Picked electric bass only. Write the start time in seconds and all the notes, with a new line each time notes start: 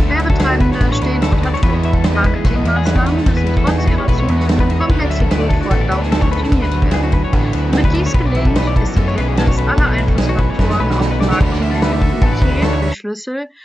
0.00 D2
0.81 A1
1.02 D2
1.63 E2
2.45 B1
2.66 E2
3.27 E2
4.08 B1
4.29 E2
4.90 D2
5.71 A1
5.91 D2
6.52 D2
7.33 A1
7.54 D2
8.14 B1
8.96 F#2
9.18 B1
9.78 B1
10.59 F#2
10.79 B1
11.41 D2
12.22 A1
12.42 D2